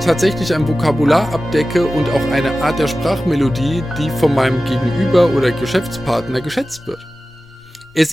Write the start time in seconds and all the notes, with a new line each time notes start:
Already playing: A#1 A#2 A#3 C#4 F4 C5
0.14 A#2
0.60 A#1 A#2 C#4 F4 C5
1.07 A#3 A#5 F#6
1.54 A#3
2.01 A#2
2.49 A#3
2.96 A#2
3.43 A#1 A#2 C#4 F4 C5 F6 G6 G#6
3.90 A#3 F#6
4.39 A#3
4.87 A#2
5.35 A#3
5.83 A#2
5.93 G6
6.66 F#6